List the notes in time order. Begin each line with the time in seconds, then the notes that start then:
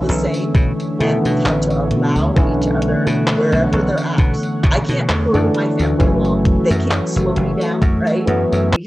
Already playing: D3 E3 A3 C#4 C#5 E5
0.09 B1, closed hi-hat
0.34 closed hi-hat, tambourine
0.55 B2, kick, closed hi-hat, tambourine
0.80 closed hi-hat, tambourine
0.99 B2 D3 E3 A3 B3, closed hi-hat
1.25 B2, closed hi-hat, tambourine
1.45 A1, clap, closed hi-hat, tambourine
1.70 closed hi-hat, tambourine
1.91 B2, closed hi-hat
2.16 D2, closed hi-hat, tambourine
2.35 B1 D3 E3 A3 C#4 F#5, kick, closed hi-hat, tambourine
2.61 closed hi-hat, tambourine
2.82 closed hi-hat
3.07 B2, closed hi-hat, tambourine
3.27 clap, closed hi-hat, tambourine
3.52 B1, closed hi-hat, tambourine
3.73 B1, closed hi-hat
3.98 closed hi-hat, tambourine
4.18 B2, kick, closed hi-hat, tambourine
4.43 closed hi-hat, tambourine
4.64 B2, kick, clap, closed hi-hat
4.89 B2, closed hi-hat, tambourine
5.09 E2, clap, closed hi-hat, tambourine
5.33 F#2 D3 E3 A3 D4, closed hi-hat, tambourine
5.55 closed hi-hat
5.79 D2, closed hi-hat, tambourine
5.98 F#1 E3 F#3 A3 C#4 F#4 E5, kick, closed hi-hat, tambourine
6.25 closed hi-hat, tambourine
6.45 kick, closed hi-hat
6.71 F#2, closed hi-hat, tambourine
6.91 clap, closed hi-hat, tambourine
7.16 F#1, closed hi-hat, tambourine
7.36 F#1, closed hi-hat
7.61 closed hi-hat, tambourine
7.82 F#2, kick, closed hi-hat, tambourine
8.07 closed hi-hat, tambourine
8.26 F#2 E3 F#3 A3 B3, closed hi-hat
8.52 F#2, closed hi-hat, tambourine
8.73 E1, clap, closed hi-hat, tambourine